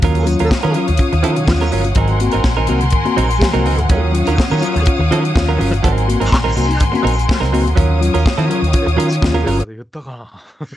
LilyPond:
<<
  \new Staff \with { instrumentName = "String section" } { \time 4/4 \key ees \dorian \tempo 4 = 124 <des'' f'' ges'' ees'''>1 | <bes' aes'' c'''>1 | <des'' f'' ees'''>1 | <bes' aes'' c'''>1 |
<des'' f'' ees'''>1 | }
  \new Staff \with { instrumentName = "Clean electric guitar" } { \time 4/4 \key ees \dorian <ges des' f' bes'>8 r16 <ges des' f' bes'>16 r16 <ges des' f' bes'>16 <ges des' f' bes'>16 r8. <ges des' f' bes'>8 r16 <ges des' f' bes'>16 <ges des' f' bes'>16 r16 | <ges c' ees' bes'>8 r16 <ges c' ees' bes'>16 r16 <ges c' ees' bes'>16 <ges c' ees' bes'>16 r8. <ges c' ees' bes'>16 r8 <ges c' ees' bes'>16 <ges c' ees' bes'>16 r16 | <ges des' f' bes'>8 r16 <ges des' f' bes'>16 r16 <ges des' f' bes'>16 <ges des' f' bes'>16 r8. <ges des' f' bes'>8 r16 <ges des' f' bes'>16 <ges des' f' bes'>16 r16 | <ges c' ees' bes'>8 r16 <ges c' ees' bes'>16 r16 <ges c' ees' bes'>16 <ges c' ees' bes'>16 r8. <ges c' ees' bes'>16 r8 <ges c' ees' bes'>16 <ges c' ees' bes'>16 r16 |
<ges des' f' bes'>8 r16 <ges des' f' bes'>16 r16 <ges des' f' bes'>16 <ges des' f' bes'>16 r8. <ges des' f' bes'>16 r8 <ges des' f' bes'>16 <ges des' f' bes'>16 r16 | }
  \new Staff \with { instrumentName = "Tine electric piano" } { \time 4/4 \key ees \dorian ees16 <des' f'>16 <ges des' f'>16 r16 des'16 ees16 <ges des' f'>16 r16 <des' f'>16 ees16 <des' f'>16 r16 <des' f'>16 ees16 <des' f'>16 r16 | <aes, ees>16 <c' ges'>16 <bes c' ges'>16 r16 <c' ges'>16 <aes, ees>16 <bes c' ges'>16 r16 <aes, ees>16 <bes c' ges'>16 <c' ges'>16 r8 <bes c' ges'>16 r16 <aes, ees>16 | ees16 <des' f'>16 <ges des' f'>16 r16 <des' f'>16 ees16 <ges des' f'>16 r16 <des' f'>16 ees16 <des' f'>16 r16 <des' f'>16 ees16 <des' f'>16 r16 | <aes, ees>16 <c' ges'>16 <bes c' ges'>16 r16 <c' ges'>16 <aes, ees>16 <bes c' ges'>16 r16 <aes, ees>16 <bes c' ges'>16 r4 <bes c' ges'>16 r16 |
ees16 <des' f'>16 <ges des' f'>16 r16 <des' f'>16 ees16 <ges des' f'>16 r16 <des' f'>16 ees16 <des' f'>16 r16 <des' f'>16 ees16 <des' f'>16 r16 | }
  \new Staff \with { instrumentName = "Fingered electric bass" } { \clef bass \time 4/4 \key ees \dorian ees,8. ees,16 r16 ees16 r16 ees,16 r16 ees,16 ees8 ees,8 g,,8 | aes,,8. aes,,16 bes,,8 c,8 r8 bes,,8 r16 c,16 des,16 d,16 | ees,8. ees,16 r16 ees16 r16 ees,16 r16 ees,16 ees8 ees,8 g,,8 | aes,,8. aes,,16 bes,,8 c,8 r8 bes,,8 r16 c,16 des,16 d,16 |
ees,8. ees,16 r16 ees16 r16 ees,16 r16 ees,16 ees8 ees,8 g,,8 | }
  \new DrumStaff \with { instrumentName = "Drums" } \drummode { \time 4/4 <hh bd>16 hh16 hh16 hh16 <bd sn>16 hh16 hh16 hh16 <hh bd>16 hh16 hh16 hh16 <bd sn>16 <hh sn>16 hho16 hh16 | <hh bd>16 hh16 hh16 hh16 <bd sn>8 hh16 hh16 <hh bd>16 hh16 hh16 hh16 <bd sn>16 hh16 hho16 hh16 | <hh bd>8 hh16 hh16 <bd sn>8 hh16 hh16 <hh bd>8 hh16 hh16 <bd sn>8 hho16 hh16 | <hh bd>16 hh16 hh16 hh16 <bd sn>8 hh16 hh16 <hh bd>16 hh16 hh16 hh16 <bd sn>16 <hh sn>16 hho16 hh16 |
<hh bd>8 hh16 hh16 <bd sn>16 hh16 hh16 hh16 <hh bd>16 hh16 hh16 hh16 <bd sn>8 hho16 hh16 | }
>>